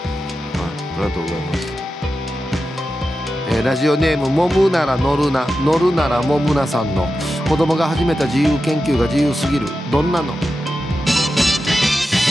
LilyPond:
<<
  \new Staff \with { instrumentName = "Clean electric guitar" } { \time 4/4 \key d \mixolydian \tempo 4 = 122 b'2 a'4 g'8. r16 | b'4. c''8 c''8 b'8 e''4 | e''4 c''4 b'4 c''8. r16 | d''4. e''8 e''8 d''8 g''4 |
g''4 e''4 d''4 e''8. r16 | b'4. c''4 c''4 r8 | }
  \new Staff \with { instrumentName = "Overdriven electric guitar" } { \time 4/4 \key d \mixolydian e8 b8 d'8 g'8 d'8 e8 b8 g'8 | g8 b8 e'8 g'8 e'8 g8 b8 g'8 | g8 b8 e'8 g'8 e'8 g8 b8 g'8 | g8 c'8 d'8 a'8 d'8 g8 c'8 a'8 |
g8 c'8 d'8 a'8 d'8 g8 c'8 a'8 | g8 c'8 d'8 a'8 d'8 g8 c'8 a'8 | }
  \new Staff \with { instrumentName = "Distorted electric guitar" } { \clef bass \time 4/4 \key d \mixolydian r1 | r1 | r1 | <d fis a>8 <d fis>8 <d fis>8 <d fis>8 <d fis>8 <d fis>8 <d fis>8 <d fis>8 |
<d fis>8 <d fis>8 <d fis>8 <d fis>8 <d fis>8 <d fis>8 <d fis>8 <d fis>8 | <d fis>8 <d fis>8 <d fis>8 <d fis>8 <d fis>8 <d fis>8 <d fis>8 <d fis>8 | }
  \new Staff \with { instrumentName = "Fingered electric bass" } { \clef bass \time 4/4 \key d \mixolydian d,4 d8. e,8. d,16 d16 b,,8 r8 | c,4 c8. b,,8. c,16 c16 g,8 r8 | c,4 c8. b,,8. c,16 c16 c,8 d,8 | d,4 d8. c,8. d,16 d16 a,,8 r8 |
d,4 d8. c,8. d,16 d16 a,,8 r8 | d,4 d8. c,8. d,16 d16 a,,8 r8 | }
  \new DrumStaff \with { instrumentName = "Drums" } \drummode { \time 4/4 bd8 hh8 <bd sn>8 hh8 bd8 hh8 <bd sn>8 hh8 | bd8 hh8 <bd sn>8 hh8 bd8 hh8 <bd sn>8 hh8 | bd8 hh8 <bd sn>8 hh8 bd8 hh8 <bd sn>8 <hh sn>8 | bd8 hh8 <bd sn>8 hh8 bd8 hh8 <bd sn>8 hh8 |
bd8 hh8 <bd sn>8 hh8 bd8 hh8 <bd sn>8 hh8 | bd8 hh8 <bd sn>8 hh8 bd8 hh8 <bd sn>8 hh8 | }
>>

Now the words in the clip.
はいありがとうございます。えー、ラジオネームもむなら乗るな乗るならもむなさんの子供が始めた自由研究が自由すぎる。どんなの？